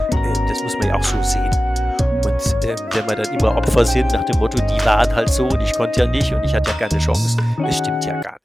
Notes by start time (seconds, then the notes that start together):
Already playing: B4 D#5
0.09 G#1 B3 C#4 A#5, kick, closed hi-hat
0.14 F#4 A#4
0.35 closed hi-hat
0.58 closed hi-hat
0.82 F#1 G#5, closed hi-hat
1.05 F#5, clap, closed hi-hat
1.29 closed hi-hat
1.52 A#1, kick, closed hi-hat
1.76 closed hi-hat
1.99 B1 C#5, kick, closed hi-hat
2.23 closed hi-hat
2.46 G#1, kick, closed hi-hat
2.62 closed hi-hat
2.70 D#5
2.77 closed hi-hat
2.87 E5
2.93 F5, clap, closed hi-hat
3.09 closed hi-hat
3.24 closed hi-hat
3.36 A#1 C#4 D#4, kick, closed hi-hat
3.41 G#4 B4
3.50 C5
3.63 cross-stick
3.86 G5, closed hi-hat
4.10 closed hi-hat
4.33 kick, closed hi-hat
4.57 G1 D#5, closed hi-hat
4.80 clap, closed hi-hat
5.04 closed hi-hat
5.23 G#1 D#5, kick
5.28 C#5, closed hi-hat
5.50 G#1 D#5, kick, closed hi-hat
5.74 closed hi-hat
5.97 A#1, kick, closed hi-hat
6.21 C2, kick, closed hi-hat
6.44 C#2
6.68 D#2 A#5, clap, closed hi-hat
6.91 D#2, closed hi-hat
7.14 A#2, open hi-hat
7.38 cross-stick
7.58 D#3 C#4 D#4
7.63 F#4 G#4 F#5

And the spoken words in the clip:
Ähm, das muss man ja auch so sehen. Mhm. Und ähm, wenn wir dann immer Opfer sind nach dem Motto, die waren halt so und ich konnte ja nicht und ich hatte ja keine Chance, es stimmt ja gar